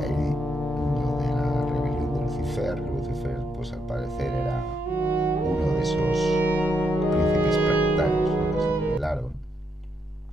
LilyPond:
<<
  \new Staff \with { instrumentName = "French horn" } { \time 4/4 \key ees \minor \tempo 4 = 54 bes'2.~ bes'8 r8 | r2 ees''8 ces''4. | }
  \new Staff \with { instrumentName = "French horn" } { \time 4/4 \key ees \minor f'2. f'4 | ges'8 bes'4. aes'4 ges'16 aes'16 ces''16 bes'16 | }
  \new Staff \with { instrumentName = "French horn" } { \clef bass \time 4/4 \key ees \minor d2. r4 | ges2. ges8 aes8 | }
  \new Staff \with { instrumentName = "French horn" } { \clef bass \time 4/4 \key ees \minor bes,2.~ bes,8 r8 | ees1 | }
>>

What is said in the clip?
ahí lo de la rebelión de Lucifer. Lucifer, pues al parecer era uno de esos príncipes planetarios que se rebelaron.